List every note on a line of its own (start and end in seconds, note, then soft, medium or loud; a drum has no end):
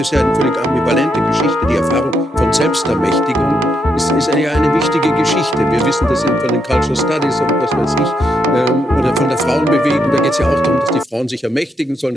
0.13 0.41 A1 loud
0.13 0.39 E4 medium
0.13 0.39 A4 loud
0.13 davul low medium
0.39 0.48 E3 medium
0.39 0.50 C#4 medium
0.39 0.65 G#4 medium
0.39 davul high medium
0.43 0.66 A#4 medium
0.53 davul high soft
0.63 0.92 E2 medium
0.63 0.93 E4 medium
0.63 0.94 A4 medium
0.63 davul high medium
0.89 0.99 E3 medium
0.89 1.00 C#4 medium
0.89 1.16 E4 medium
0.89 1.14 G#4 medium
0.89 davul high medium
1.13 1.41 A1 loud
1.13 1.44 E4 medium
1.13 1.44 A4 loud
1.13 davul high medium
1.28 davul high soft
1.40 1.50 E3 medium
1.40 1.49 C#4 medium
1.40 1.67 G#4 medium
1.40 1.66 A#4 medium
1.40 davul high medium
1.62 2.01 E2 medium
1.62 1.71 A4 medium
1.62 1.70 C#5 medium
1.62 davul low medium
1.69 1.82 A#4 medium
1.69 1.78 D5 medium
1.77 2.09 A4 medium
1.77 2.08 C#5 medium
1.77 davul high soft
1.90 1.99 E3 medium
1.90 1.99 C#4 medium
1.90 davul high medium
2.03 davul high soft
2.12 2.21 E3 medium
2.12 2.21 C#4 medium
2.12 davul high medium
2.33 2.61 A1 medium
2.33 2.62 E4 medium
2.33 2.62 A4 medium
2.33 davul low medium
2.59 2.68 E3 medium
2.59 2.72 C#4 medium
2.59 2.86 G#4 medium
2.59 2.84 A#4 medium
2.59 davul high medium
2.73 davul high soft
2.83 3.12 E2 medium
2.83 2.92 E4 medium
2.83 2.91 A4 medium
2.83 davul high medium
2.90 3.00 G#4 medium
2.90 3.00 A#4 medium
2.98 3.34 F4 medium
2.98 3.33 A4 loud
3.11 3.20 E3 medium
3.11 3.21 C#4 medium
3.11 davul high medium
3.23 davul high soft
3.32 3.62 A1 loud
3.32 3.81 E4 medium
3.32 3.85 G#4 medium
3.32 davul high medium
3.32 davul low medium
3.50 davul high soft
3.62 3.71 E3 medium
3.62 3.71 C#4 soft
3.62 davul high medium
3.74 davul high soft
3.81 4.22 E2 medium
3.81 3.90 E4 medium
3.81 3.92 A4 medium
3.81 davul low medium
3.90 3.97 E4 medium
3.90 3.99 G#4 medium
3.96 4.35 F4 medium
3.96 4.36 A4 medium
3.96 davul high soft
4.07 4.16 E3 medium
4.07 4.17 C#4 medium
4.07 davul high medium
4.21 davul high soft
4.31 4.40 E3 medium
4.31 4.40 C#4 medium
4.31 davul high medium
4.44 davul high soft
4.52 4.81 D2 medium
4.52 4.83 F4 medium
4.52 4.82 A4 loud
4.52 davul low medium
4.79 4.88 F3 soft
4.79 4.90 D4 soft
4.79 5.05 G#4 medium
4.79 5.06 A#4 medium
4.79 davul high medium
4.94 davul high soft
5.03 5.30 A1 medium
5.03 5.32 F4 medium
5.03 5.33 A4 medium
5.03 davul high medium
5.29 5.39 F3 medium
5.29 5.39 D4 medium
5.29 5.56 E4 medium
5.29 5.54 G#4 medium
5.29 davul high medium
5.42 davul high soft
5.52 5.80 D2 loud
5.52 5.80 F4 medium
5.52 5.79 A4 medium
5.52 davul high medium
5.67 davul high soft
5.79 5.89 F3 medium
5.79 5.88 D4 medium
5.79 6.08 G#4 medium
5.79 6.05 A#4 medium
5.79 davul high medium
6.01 6.41 A1 medium
6.01 6.10 D5 medium
6.01 davul low medium
6.07 6.10 A4 medium
6.07 6.20 A4 medium
6.07 6.20 C#5 medium
6.15 6.48 A#4 medium
6.15 6.48 D5 medium
6.15 davul high soft
6.25 6.36 F3 medium
6.25 6.35 D4 medium
6.25 davul high medium
6.38 davul high soft
6.49 6.58 F3 medium
6.49 6.58 D4 medium
6.49 davul high medium
6.70 6.99 D2 medium
6.70 6.83 F4 medium
6.70 6.83 A4 loud
6.70 davul low medium
6.95 7.08 D4 medium
6.95 7.21 G#4 medium
6.95 7.21 A#4 medium
6.95 davul high medium
6.99 7.08 F3 medium
7.12 davul high soft
7.19 7.49 A1 medium
7.19 7.69 F4 medium
7.19 7.70 A4 medium
7.19 davul high medium
7.48 7.58 F3 medium
7.48 7.57 D4 medium
7.48 davul high medium
7.61 davul high soft
7.69 7.99 D2 loud
7.69 7.77 F4 medium
7.69 7.79 G#4 medium
7.69 davul high medium
7.75 7.83 D4 medium
7.75 7.86 F4 medium
7.81 8.19 E4 medium
7.81 8.24 G#4 medium
7.81 davul high soft
7.97 8.08 F3 medium
7.97 8.06 D4 medium
7.97 davul high medium
8.17 8.59 A1 medium
8.17 8.72 F4 medium
8.17 davul low medium
8.22 8.75 A4 medium
8.34 davul high soft
8.45 8.54 F3 medium
8.45 8.55 D4 medium
8.45 davul high medium
8.57 davul high soft
8.67 8.77 F3 medium
8.67 8.77 D4 medium
8.67 davul high medium
8.87 9.18 A1 loud
8.87 8.97 E4 medium
8.87 8.96 G#4 loud
8.87 davul low loud
8.94 9.04 F4 medium
8.94 9.03 A4 medium
9.01 9.17 E4 medium
9.01 9.15 G#4 medium
9.14 9.26 E3 medium
9.14 9.26 C#4 medium
9.14 9.42 F4 medium
9.14 9.40 A4 medium
9.14 davul high medium
9.29 davul high soft
9.38 9.67 E2 medium
9.38 9.65 E4 medium
9.38 9.65 A#4 medium
9.38 davul high medium
9.66 9.75 E3 medium
9.66 9.77 C#4 medium
9.66 9.92 A#4 medium
9.66 9.91 D5 loud
9.66 davul high medium
9.79 davul high soft
9.89 10.16 A1 loud
9.89 10.00 A4 medium
9.89 10.00 C#5 medium
9.89 davul high medium
9.98 10.10 A#4 medium
9.98 10.08 D5 medium
10.04 10.31 C#5 medium
10.04 davul high soft
10.09 10.33 A4 medium
10.17 10.27 E3 medium
10.17 10.26 C#4 medium
10.17 davul high medium
10.30 10.44 A#4 medium
10.30 10.44 D5 medium
10.39 10.77 E2 medium
10.39 davul low medium
10.43 10.86 A4 medium
10.43 10.89 C#5 loud
10.64 10.74 E3 medium
10.64 10.74 C#4 medium
10.64 davul high medium
10.78 davul high soft
10.87 10.96 E3 medium
10.87 10.97 C#4 medium
10.87 11.03 F4 medium
10.87 11.03 A4 medium
10.87 davul high medium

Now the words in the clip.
ist ja eine völlig ambivalente Geschichte. Die Erfahrung von Selbstermächtigung ist, ist ja eine wichtige Geschichte. Wir wissen das von den Cultural Studies und was weiß ich, ähm, oder von der Frauenbewegung. Da geht es ja auch darum, dass die Frauen sich ermächtigen sollen.